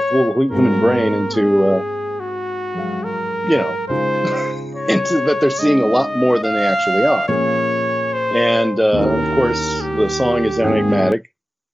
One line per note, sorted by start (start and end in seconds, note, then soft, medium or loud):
0.00 0.50 A#2 soft
0.00 0.51 F3 soft
0.00 0.51 G#3 soft
0.00 0.51 A#3 soft
0.00 0.52 C#4 soft
0.00 0.52 D#4 soft
0.00 0.30 C#5 medium
0.51 3.90 G#2 soft
0.51 2.75 G#3 soft
0.51 3.90 A#3 soft
0.51 3.91 C4 soft
0.51 1.35 A#4 medium
0.56 3.92 F#4 soft
1.34 2.21 G#4 medium
2.20 3.05 F#4 medium
2.74 3.89 F#3 soft
2.74 3.88 G#3 soft
2.74 3.91 F5 soft
3.04 3.87 A#4 medium
3.88 7.28 C#3 soft
3.88 5.57 G#3 soft
3.88 5.59 D#4 soft
3.88 7.29 F4 medium
3.88 4.52 C5 medium
4.75 5.60 C#5 medium
5.58 7.28 G#3 soft
5.58 7.27 C#4 soft
5.58 7.29 D#4 soft
5.58 6.43 D#5 medium
6.44 7.24 F5 loud
7.28 8.97 A#2 soft
7.28 8.97 F3 soft
7.28 8.97 A#3 soft
7.28 8.96 C#4 soft
7.28 8.97 G#4 medium
7.28 8.15 C#5 medium
8.13 8.79 C5 medium
8.92 10.61 D#2 soft
8.92 10.61 D#3 soft
8.92 9.82 A#4 medium
8.98 10.64 C#4 soft
8.98 10.65 E4 soft
9.03 10.67 G4 soft
9.81 10.65 G4 medium
10.61 11.12 G#2 soft
10.61 11.12 D#3 soft
10.61 11.12 A#3 soft
10.61 11.12 C4 soft
10.61 11.12 G#4 medium
10.66 11.12 G5 medium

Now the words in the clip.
fool the human brain into, uh, you know, into that they're seeing a lot more than they actually are. And, uh, of course, the song is enigmatic.